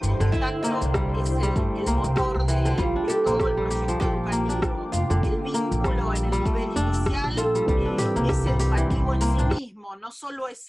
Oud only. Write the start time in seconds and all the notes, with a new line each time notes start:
Already playing: G4
0.32 E4
0.63 D4
2.16 G4
2.78 F4
3.08 A4
4.00 G4
4.92 F4
7.37 A4